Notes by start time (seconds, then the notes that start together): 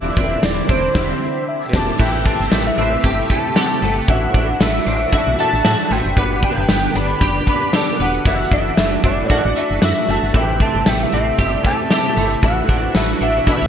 Already playing: E1 D3 E3 C4 D4 E4 G4 D5 E5
0.16 E1 C4 D4 E4 G4 D5, kick, closed hi-hat
0.42 E1 C4 D4 E4 G4 D5, snare, closed hi-hat, tambourine
0.69 E1 C4 D4 E4 G4 C5 D5, kick, closed hi-hat
0.94 E1 C4 D4 E4 G4 E5, kick, snare, crash
1.48 E5
1.73 E1 C4 D4 E4 G4 D5 A5, kick, snare, crash
1.99 A1 C3 E3 A3 C4 E4 G4 A4 E5 G5, kick, crash
2.15 G5
2.25 C4 E4 G4 A4 G5 A5, kick, closed hi-hat
2.40 G1
2.51 A1 A3 C4 E4 G4 A4 E5 G5, snare, closed hi-hat, tambourine
2.66 E5, closed hi-hat
2.77 A1 C4 E4 G4 A4 B4 E5, closed hi-hat
3.04 G1 C4 E4 G4 A4 G5, kick, closed hi-hat
3.30 A3 C4 E4 G4 A4 G5 A5, kick, closed hi-hat
3.56 C4 E4 G4 A4 F#5, snare, closed hi-hat, tambourine
3.82 G1 A3 C4 E4 G4 A4 G5, open hi-hat
4.08 A1 E3 D4 E4 F#4 A4 E5 F#5, kick, closed hi-hat
4.34 A1 D4 E4 F#4 A4 E5, kick, closed hi-hat
4.60 A1 A3 D4 E4 F#4 A4 E5, snare, closed hi-hat, tambourine
4.85 A1 D4 E4 F#4 A4 C5 E5, closed hi-hat
5.12 D4 E4 F#4 A4 E5, kick, closed hi-hat
5.27 B1
5.38 A3 D4 E4 F#4 A4 E5 A5, closed hi-hat
5.53 A1
5.63 A2 D4 E4 F#4 A4 E5, snare, closed hi-hat, tambourine
5.90 A1 A3 D4 E4 F#4 A4 C5 G5, open hi-hat
6.05 F#1, closed hi-hat
6.16 G1 D3 B3 D4 G4 B4 F#5, kick, closed hi-hat
6.42 D4 G4 B4 G5, kick, closed hi-hat
6.57 F#1
6.68 G1 B3 D4 G4 D5, snare, closed hi-hat, tambourine
6.94 G1 D4 G4 D5 B5, closed hi-hat
7.20 F#1 D4 G4 D5, kick, closed hi-hat
7.47 B3 D4 G4 B4 B5, kick, closed hi-hat
7.72 D4 G4 A4 D5, snare, closed hi-hat, tambourine
7.99 E1 B3 D4 G4 D5 F#5, open hi-hat
8.14 closed hi-hat
8.25 F#1 E3 D4 E4 F#4 A4 E5 F#5, kick, closed hi-hat
8.51 F#1 D4 E4 F#4 A4 E5 F#5, kick, closed hi-hat
8.77 F#1 A3 D4 E4 F#4 A4 E5, snare, closed hi-hat, tambourine
8.92 closed hi-hat
9.03 F#1 D4 E4 F#4 A4 D5 E5, kick, closed hi-hat
9.29 D4 E4 F#4 A4 F#5, kick, closed hi-hat
9.45 A1
9.56 A3 D4 E4 F#4 A4 E5, closed hi-hat
9.70 F#1
9.81 F#2 D4 E4 F#4 A4 E5, snare, closed hi-hat, tambourine
10.08 F#1 A3 D4 E4 F#4 A4 E5 A5, open hi-hat
10.23 G1
10.34 A1 C3 E3 A3 C4 E4 G4 A4 E5 G5, kick, closed hi-hat
10.51 G5
10.60 C4 E4 G4 A4 E5 A5, kick, closed hi-hat
10.75 G1
10.85 A1 A3 C4 E4 G4 A4 E5 G5, snare, closed hi-hat, tambourine
11.03 E5
11.12 A1 C4 E4 G4 A4 E5 F#5, closed hi-hat
11.38 G1 C4 E4 G4 A4 E5, kick, closed hi-hat
11.64 A3 C4 E4 G4 A4 E5 A5, kick, closed hi-hat
11.90 C4 E4 G4 A4 E5, snare, closed hi-hat, tambourine
12.16 G1 A3 C4 E4 G4 A4 E5, open hi-hat
12.31 closed hi-hat
12.42 A1 E3 D4 E4 F#4 A4 E5 F#5, kick, closed hi-hat
12.68 A1 D4 E4 F#4 A4 C5, kick, closed hi-hat
12.94 A1 A3 D4 E4 F#4 A4 B4 E5, snare, closed hi-hat, tambourine
13.20 A1 D4 E4 F#4 A4 E5 F#5, closed hi-hat
13.46 D4 E4 F#4 A4 E5, kick, closed hi-hat
13.62 B1 F#4